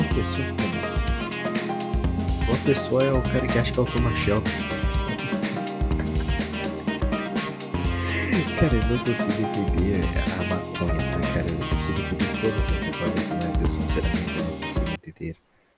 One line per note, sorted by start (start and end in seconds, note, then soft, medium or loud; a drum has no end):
0.00 7.81 D#4 medium
0.00 snare loud
0.00 ride medium
0.00 swell medium
0.00 shaker soft
0.10 1.77 F2 loud
0.10 3.94 C3 medium
0.10 0.34 F3 medium
0.10 3.94 F3 medium
0.10 3.94 G#3 medium
0.10 2.02 F4 medium
0.10 kick loud
0.10 ride medium
0.10 shaker soft
0.24 shaker soft
0.34 0.48 G#3 medium
0.34 open hi-hat medium
0.34 ride medium
0.34 shaker medium
0.49 shaker soft
0.59 0.69 C4 medium
0.59 snare loud
0.59 clap loud
0.59 ride medium
0.59 shaker soft
0.72 1.20 A#3 medium
0.72 snare medium
0.72 shaker soft
0.83 0.93 G#3 medium
0.83 0.93 F4 medium
0.83 0.93 D#5 medium
0.83 open hi-hat medium
0.83 ride medium
0.83 shaker medium
0.96 kick loud
0.96 shaker soft
1.07 kick loud
1.07 ride loud
1.07 shaker soft
1.21 1.26 F4 medium
1.21 snare soft
1.21 shaker soft
1.31 1.44 G#3 medium
1.31 open hi-hat medium
1.31 ride medium
1.31 shaker medium
1.45 1.66 G#3 medium
1.45 1.66 F4 medium
1.45 1.66 D#5 medium
1.45 snare medium
1.45 shaker soft
1.55 snare loud
1.55 clap loud
1.55 ride medium
1.55 shaker soft
1.69 2.74 G#3 medium
1.69 2.74 F4 medium
1.69 2.74 G5 loud
1.69 shaker soft
1.80 open hi-hat medium
1.80 ride medium
1.80 shaker medium
1.94 kick medium
1.94 shaker soft
2.04 3.21 F2 loud
2.04 7.81 G4 medium
2.04 kick loud
2.04 ride medium
2.04 shaker soft
2.18 snare medium
2.18 shaker soft
2.28 kick loud
2.28 open hi-hat medium
2.28 shaker medium
2.42 2.50 C4 loud
2.42 kick loud
2.42 shaker soft
2.52 snare loud
2.52 clap loud
2.52 ride medium
2.52 shaker soft
2.65 2.76 G#3 medium
2.65 snare medium
2.65 shaker soft
2.76 2.86 G#3 medium
2.76 2.86 F4 medium
2.76 2.86 D#5 medium
2.76 snare soft
2.76 open hi-hat medium
2.76 ride medium
2.76 shaker medium
2.91 shaker soft
3.00 3.07 F4 medium
3.00 ride medium
3.00 shaker soft
3.14 3.35 G#3 medium
3.14 3.35 F4 medium
3.14 3.35 D#5 loud
3.14 kick loud
3.14 shaker soft
3.25 3.94 C2 loud
3.25 3.38 G#3 medium
3.25 open hi-hat medium
3.25 ride medium
3.25 shaker medium
3.39 3.46 G#3 medium
3.39 3.46 F4 medium
3.39 3.46 D#5 medium
3.39 ride soft
3.39 shaker soft
3.49 3.59 F3 medium
3.49 3.64 G#3 medium
3.49 3.64 F4 medium
3.49 3.64 D#5 loud
3.49 snare loud
3.49 clap loud
3.49 ride medium
3.49 shaker soft
3.63 shaker soft
3.74 open hi-hat medium
3.74 ride medium
3.74 shaker medium
3.87 3.97 D#3 medium
3.87 ride soft
3.87 shaker soft
3.97 5.63 D#2 loud
3.97 7.81 C#3 medium
3.97 4.21 D#3 medium
3.97 7.81 G3 medium
3.97 7.81 A#3 medium
3.97 kick loud
3.97 ride medium
3.97 shaker soft
4.12 shaker soft
4.22 4.35 G3 medium
4.22 open hi-hat medium
4.22 ride medium
4.22 shaker medium
4.36 shaker soft
4.46 4.56 A#3 medium
4.46 snare loud
4.46 clap loud
4.46 ride medium
4.46 shaker soft
4.60 5.07 G3 medium
4.60 snare medium
4.60 shaker soft
4.70 4.80 G3 medium
4.70 4.80 D#4 medium
4.70 4.80 C#5 medium
4.70 open hi-hat medium
4.70 ride medium
4.70 shaker medium
4.83 kick loud
4.83 shaker soft
4.94 kick loud
4.94 ride medium
4.94 shaker soft
5.08 5.13 D#4 medium
5.08 snare soft
5.08 shaker soft
5.18 5.32 G3 medium
5.18 open hi-hat medium
5.18 ride medium
5.18 shaker medium
5.32 5.53 G3 medium
5.32 5.53 D#4 medium
5.32 5.53 C#5 loud
5.32 snare medium
5.32 shaker soft
5.43 snare loud
5.43 clap loud
5.43 ride medium
5.43 shaker soft
5.56 6.61 G3 loud
5.56 6.61 D#4 medium
5.56 6.61 F5 loud
5.56 shaker soft
5.67 open hi-hat medium
5.67 ride medium
5.67 shaker medium
5.81 kick medium
5.81 shaker soft
5.91 7.57 D#2 loud
5.91 kick loud
5.91 ride loud
5.91 shaker soft
6.05 snare medium
6.05 shaker soft
6.15 kick medium
6.15 open hi-hat medium
6.15 shaker medium
6.29 6.37 A#3 loud
6.29 kick loud
6.29 shaker soft
6.39 snare loud
6.39 clap loud
6.39 ride loud
6.39 shaker soft
6.53 6.63 G3 medium
6.53 snare soft
6.53 shaker soft
6.64 6.73 G3 medium
6.64 6.73 D#4 medium
6.64 6.73 C#5 medium
6.64 snare soft
6.64 open hi-hat medium
6.64 ride medium
6.64 shaker medium
6.78 shaker soft
6.87 6.94 D#4 medium
6.87 snare loud
6.87 ride medium
6.87 shaker soft
7.02 7.10 G3 medium
7.02 7.10 D#4 medium
7.02 7.10 C#5 loud
7.02 kick loud
7.02 shaker soft
7.12 7.22 G3 loud
7.12 7.25 G3 medium
7.12 7.22 D#4 medium
7.12 7.22 D#5 loud
7.12 snare loud
7.12 open hi-hat medium
7.12 ride medium
7.12 shaker medium
7.25 7.33 G3 medium
7.25 7.33 D#4 medium
7.25 7.33 F5 medium
7.25 ride soft
7.25 shaker soft
7.36 7.47 D#3 medium
7.36 snare loud
7.36 clap loud
7.36 ride medium
7.36 shaker soft
7.50 shaker soft
7.60 open hi-hat medium
7.60 ride medium
7.60 shaker medium
7.74 7.83 F2 loud
7.74 7.84 C#3 medium
7.74 ride soft
7.74 shaker soft
7.84 9.50 F2 loud
7.84 11.68 C3 medium
7.84 11.68 F3 medium
7.84 8.08 F3 medium
7.84 11.68 G#3 medium
7.84 13.61 D#4 medium
7.84 11.68 F4 medium
7.84 kick loud
7.84 ride medium
7.84 shaker soft
7.99 shaker soft
8.09 8.22 G#3 medium
8.09 open hi-hat medium
8.09 ride medium
8.09 shaker medium
8.23 shaker soft
8.32 8.43 C4 medium
8.32 snare loud
8.32 clap loud
8.32 ride medium
8.32 shaker soft
8.46 8.94 A#3 medium
8.46 snare medium
8.46 shaker soft
8.57 8.67 G#3 medium
8.57 8.67 F4 medium
8.57 8.67 D#5 medium
8.57 open hi-hat medium
8.57 ride medium
8.57 shaker medium
8.71 kick loud
8.71 shaker soft
8.81 kick loud
8.81 ride medium
8.81 shaker soft
8.95 9.00 F4 medium
8.95 snare soft
8.95 shaker soft
9.06 9.19 G#3 medium
9.06 open hi-hat medium
9.06 ride medium
9.06 shaker medium
9.19 9.40 G#3 medium
9.19 9.40 F4 medium
9.19 9.40 D#5 medium
9.19 snare medium
9.19 shaker soft
9.30 snare loud
9.30 clap loud
9.30 ride medium
9.30 shaker soft
9.43 10.48 G#3 loud
9.43 10.48 F4 medium
9.43 10.48 G5 loud
9.43 shaker soft
9.54 open hi-hat medium
9.54 ride medium
9.54 shaker medium
9.68 kick loud
9.68 shaker soft
9.78 10.95 F2 loud
9.78 kick loud
9.78 ride loud
9.78 shaker soft
9.92 snare medium
9.92 shaker soft
10.02 10.09 F3 loud
10.02 kick medium
10.02 open hi-hat medium
10.02 shaker medium
10.16 10.24 C4 loud
10.16 kick loud
10.16 shaker soft
10.27 snare loud
10.27 clap loud
10.27 ride medium
10.27 shaker soft
10.40 10.50 G#3 medium
10.40 snare medium
10.40 shaker soft
10.50 10.60 G#3 medium
10.50 10.60 F4 medium
10.50 10.60 D#5 medium
10.50 snare soft
10.50 open hi-hat medium
10.50 ride medium
10.50 shaker medium
10.65 shaker soft
10.75 10.81 F4 medium
10.75 ride medium
10.75 shaker soft
10.88 11.10 G#3 medium
10.88 11.10 F4 medium
10.88 11.10 D#5 loud
10.88 kick loud
10.88 shaker soft
10.99 11.68 C2 loud
10.99 11.12 G#3 medium
10.99 open hi-hat medium
10.99 ride medium
10.99 shaker medium
11.12 11.20 G#3 medium
11.12 11.20 F4 medium
11.12 11.20 D#5 medium
11.12 ride soft
11.12 shaker soft
11.23 11.34 F3 medium
11.23 11.38 G#3 medium
11.23 11.38 F4 medium
11.23 11.38 D#5 medium
11.23 snare loud
11.23 clap loud
11.23 ride medium
11.23 shaker soft
11.37 shaker soft
11.48 open hi-hat medium
11.48 ride medium
11.48 shaker medium
11.61 11.71 D#3 medium
11.61 ride soft
11.61 shaker soft
11.72 13.37 D#2 loud
11.72 14.96 C#3 medium
11.72 11.95 D#3 medium
11.72 14.96 G3 medium
11.72 14.96 A#3 medium
11.72 14.96 G4 medium
11.72 kick loud
11.72 ride loud
11.72 shaker soft
11.85 shaker soft
11.96 12.09 G3 medium
11.96 open hi-hat medium
11.96 ride medium
11.96 shaker medium
12.10 shaker soft
12.20 12.30 A#3 medium
12.20 snare loud
12.20 clap loud
12.20 ride medium
12.20 shaker soft
12.34 12.81 G3 medium
12.34 snare soft
12.34 shaker soft
12.44 12.54 G3 medium
12.44 12.54 D#4 medium
12.44 12.54 C#5 medium
12.44 open hi-hat medium
12.44 ride medium
12.44 shaker medium
12.58 kick medium
12.58 shaker soft
12.68 kick loud
12.68 ride loud
12.68 shaker soft
12.82 12.87 D#4 medium
12.82 snare soft
12.82 shaker soft
12.93 13.06 G3 medium
12.93 open hi-hat medium
12.93 ride medium
12.93 shaker medium
13.06 13.27 G3 medium
13.06 13.27 D#4 medium
13.06 13.27 C#5 loud
13.06 snare medium
13.06 shaker soft
13.17 snare loud
13.17 clap loud
13.17 ride medium
13.17 shaker soft
13.31 14.36 G3 medium
13.31 14.36 D#4 medium
13.31 14.36 F5 loud
13.31 shaker soft
13.41 open hi-hat medium
13.41 ride medium
13.41 shaker medium
13.55 kick loud
13.55 shaker soft
13.65 14.96 D#2 loud
13.65 14.96 C#4 medium
13.65 kick loud
13.65 ride loud
13.65 shaker soft
13.79 snare medium
13.79 shaker soft
13.89 13.96 D#3 loud
13.89 kick medium
13.89 open hi-hat medium
13.89 shaker medium
14.03 14.11 A#3 loud
14.03 kick medium
14.03 shaker soft
14.14 snare loud
14.14 clap loud
14.14 ride medium
14.14 shaker soft
14.27 14.38 G3 medium
14.27 snare medium
14.27 shaker soft
14.38 14.48 G3 medium
14.38 14.48 D#4 medium
14.38 14.48 C#5 medium
14.38 snare soft
14.38 open hi-hat medium
14.38 ride medium
14.38 shaker medium
14.52 shaker soft
14.62 14.68 D#4 medium
14.62 ride medium
14.62 shaker soft
14.76 14.96 G3 medium
14.76 14.96 D#4 medium
14.76 14.96 C#5 loud
14.76 kick medium
14.76 shaker soft
14.86 14.96 G3 medium
14.86 open hi-hat medium
14.86 ride medium
14.86 shaker medium